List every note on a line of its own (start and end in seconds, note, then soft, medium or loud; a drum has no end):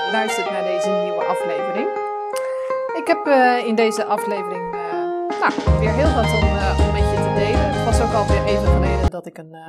0.00 0.30 G5 loud
0.08 0.27 G#4 medium
0.28 0.46 A#4 medium
0.28 0.48 F5 loud
0.46 0.81 G4 medium
0.46 1.22 D#5 loud
0.84 1.19 G#4 medium
1.21 1.39 A#4 loud
1.21 1.95 C5 medium
1.40 1.58 G#4 medium
1.59 1.77 G4 medium
1.77 1.95 G#4 medium
1.96 2.31 G#4 medium
2.33 2.68 C5 medium
2.70 2.89 C5 loud
2.89 3.07 A#4 loud
3.07 3.25 G#4 medium
3.26 3.44 A#4 medium
3.44 3.79 G#4 loud
3.81 4.16 G#4 medium
4.18 4.36 A#4 loud
4.37 4.55 G#4 medium
4.55 4.73 A#4 medium
4.73 4.93 G#4 medium
4.92 5.28 F4 medium
5.30 5.65 G#4 medium
5.30 snare medium
5.49 snare medium
5.58 snare loud
5.66 5.83 D#2 loud
5.66 5.86 D#3 loud
5.66 5.86 A#3 loud
5.66 5.78 D#4 loud
5.66 5.85 D#4 loud
5.66 5.78 G4 loud
5.66 5.84 G4 loud
5.66 5.78 A#4 loud
5.66 5.86 C5 loud
5.66 5.78 D#5 loud
5.66 kick loud
5.66 open hi-hat medium
5.66 tambourine soft
5.84 6.01 D#2 loud
5.84 6.04 A#3 medium
5.84 5.97 D#4 medium
5.84 6.05 D#4 medium
5.84 5.97 G4 medium
5.84 6.04 G4 medium
5.84 5.97 A#4 medium
5.84 6.04 A#4 medium
5.84 5.97 D#5 loud
5.84 hi-hat pedal medium
5.84 open hi-hat medium
6.04 6.20 D#2 loud
6.04 6.23 D#3 medium
6.04 6.24 A#3 medium
6.04 6.16 D#4 medium
6.04 6.23 D#4 medium
6.04 6.16 G4 medium
6.04 6.21 G4 medium
6.04 6.23 G#4 medium
6.04 6.16 A#4 medium
6.04 6.16 D#5 medium
6.04 6.25 G5 loud
6.04 kick loud
6.04 snare loud
6.04 hi-hat pedal medium
6.04 open hi-hat medium
6.04 tambourine medium
6.22 6.39 D#2 loud
6.22 6.40 A#3 soft
6.22 6.34 D#4 medium
6.22 6.41 D#4 medium
6.22 6.41 G4 medium
6.22 6.34 G4 medium
6.22 6.35 A#4 medium
6.22 6.42 A#4 medium
6.22 6.34 D#5 medium
6.22 6.43 C6 loud
6.22 hi-hat pedal medium
6.22 open hi-hat medium
6.22 tambourine medium
6.41 6.57 D#2 loud
6.41 6.60 D#3 medium
6.41 6.61 A#3 medium
6.41 6.53 D#4 loud
6.41 6.60 D#4 medium
6.41 6.53 G4 medium
6.41 6.77 G4 loud
6.41 6.59 G4 medium
6.41 6.53 A#4 medium
6.41 6.53 D#5 loud
6.41 6.98 A#5 loud
6.41 kick loud
6.41 hi-hat pedal medium
6.41 open hi-hat medium
6.60 6.76 C#2 loud
6.60 6.78 A#3 soft
6.60 6.72 D#4 medium
6.60 6.79 D#4 medium
6.60 6.79 G4 medium
6.60 6.72 G4 medium
6.60 6.72 A#4 medium
6.60 6.72 D#5 medium
6.60 hi-hat pedal medium
6.60 open hi-hat medium
6.60 tambourine medium
6.78 6.95 D#2 loud
6.78 6.97 D#3 medium
6.78 6.98 A#3 medium
6.78 6.90 D#4 loud
6.78 6.97 D#4 medium
6.78 6.91 G4 medium
6.78 6.96 G4 medium
6.78 7.15 G#4 medium
6.78 6.91 A#4 loud
6.78 6.91 D#5 loud
6.78 kick loud
6.78 snare loud
6.78 tambourine loud
6.97 7.29 G#1 loud
6.97 7.16 G#3 soft
6.97 7.16 C4 medium
6.97 7.17 D#4 medium
6.97 7.28 D#4 medium
6.97 7.16 G#4 medium
6.97 7.28 G#4 medium
6.97 7.28 C5 medium
6.97 7.29 D#5 medium
6.97 7.75 G#5 loud
6.97 kick loud
6.97 hi-hat pedal medium
6.97 open hi-hat medium
6.97 tambourine medium
7.16 7.35 G#2 medium
7.16 7.36 D#3 medium
7.16 7.36 G#3 medium
7.16 7.36 C4 loud
7.16 7.35 D#4 medium
7.16 7.34 G#4 medium
7.16 7.36 A#4 loud
7.16 hi-hat pedal medium
7.16 open hi-hat medium
7.16 tambourine medium
7.35 7.51 G#1 loud
7.35 7.52 G#3 soft
7.35 7.54 C4 medium
7.35 7.47 D#4 medium
7.35 7.54 D#4 medium
7.35 7.47 G#4 medium
7.35 7.54 G#4 medium
7.35 7.47 C5 medium
7.35 7.47 D#5 medium
7.35 hi-hat pedal medium
7.35 open hi-hat medium
7.53 7.69 G#1 loud
7.53 7.72 G#3 medium
7.53 7.73 C4 medium
7.53 7.65 D#4 medium
7.53 7.72 D#4 medium
7.53 7.73 G4 medium
7.53 7.65 G#4 medium
7.53 7.71 G#4 medium
7.53 7.65 C5 medium
7.53 7.66 D#5 medium
7.53 kick loud
7.53 snare loud
7.53 hi-hat pedal medium
7.53 open hi-hat medium
7.53 tambourine medium
7.72 7.88 G#1 loud
7.72 7.91 G#3 soft
7.72 7.92 C4 soft
7.72 7.84 D#4 medium
7.72 7.92 D#4 soft
7.72 7.91 G#4 medium
7.72 7.84 G#4 medium
7.72 7.91 G#4 medium
7.72 7.84 C5 medium
7.72 7.84 D#5 medium
7.72 7.95 G5 loud
7.72 hi-hat pedal medium
7.72 open hi-hat medium
7.72 tambourine medium
7.91 8.07 G#1 loud
7.91 8.10 G#2 medium
7.91 8.10 D#3 medium
7.91 8.11 G#3 medium
7.91 8.11 C4 loud
7.91 8.02 D#4 loud
7.91 8.10 D#4 medium
7.91 8.02 G#4 loud
7.91 8.27 G#4 medium
7.91 8.09 G#4 loud
7.91 8.03 C5 loud
7.91 8.03 D#5 loud
7.91 8.49 G#5 medium
7.91 kick loud
7.91 hi-hat pedal medium
7.91 open hi-hat medium
7.91 tambourine soft
8.10 8.26 G#1 medium
8.10 8.27 G#3 soft
8.10 8.28 C4 medium
8.10 8.21 D#4 medium
8.10 8.29 D#4 medium
8.10 8.29 G#4 medium
8.10 8.21 G#4 medium
8.10 8.21 C5 medium
8.10 8.22 D#5 medium
8.10 hi-hat pedal medium
8.10 open hi-hat medium
8.10 tambourine medium
8.28 8.44 G#1 loud
8.28 8.47 G#3 medium
8.28 8.48 C4 medium
8.28 8.40 D#4 medium
8.28 8.47 D#4 medium
8.28 8.40 G#4 loud
8.28 8.46 G#4 medium
8.28 8.64 C5 medium
8.28 8.40 C5 loud
8.28 8.40 D#5 loud
8.28 kick loud
8.28 snare loud
8.28 hi-hat pedal medium
8.28 open hi-hat medium
8.28 tambourine loud
8.47 8.63 C2 medium
8.47 8.65 G#3 soft
8.47 8.66 C4 medium
8.47 8.59 D#4 loud
8.47 8.67 D#4 medium
8.47 8.59 G#4 medium
8.47 8.66 G#4 medium
8.47 8.59 C5 medium
8.47 8.59 D#5 loud
8.47 hi-hat pedal medium
8.47 open hi-hat medium
8.47 tambourine medium
8.66 8.82 C#2 loud
8.66 8.85 C#3 loud
8.66 8.85 F3 loud
8.66 8.85 G#3 loud
8.66 8.77 F4 loud
8.66 8.85 F4 medium
8.66 8.77 G#4 loud
8.66 8.84 G#4 loud
8.66 8.85 C5 loud
8.66 8.77 C#5 loud
8.66 8.77 F5 loud
8.66 kick loud
8.66 hi-hat pedal medium
8.66 open hi-hat medium
8.66 tambourine medium
8.84 9.00 C#2 loud
8.84 9.04 G#3 soft
8.84 8.96 F4 loud
8.84 9.04 F4 medium
8.84 8.96 G#4 medium
8.84 9.04 G#4 medium
8.84 9.03 A#4 medium
8.84 8.96 C#5 medium
8.84 8.96 F5 loud
8.84 hi-hat pedal medium
8.84 open hi-hat medium
9.03 9.08 C#2 loud
9.03 9.08 F3 medium
9.03 9.08 G#3 medium
9.03 9.08 F4 medium
9.03 9.08 G#4 medium
9.03 9.08 C#5 medium
9.03 9.08 F5 loud
9.03 kick loud
9.03 snare loud
9.03 hi-hat pedal medium
9.03 open hi-hat medium
9.03 tambourine medium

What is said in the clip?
luistert naar deze nieuwe aflevering. Ik heb uh, in deze aflevering eh, nou, weer heel wat om, om met je te delen. Het was ook alweer even geleden dat ik een,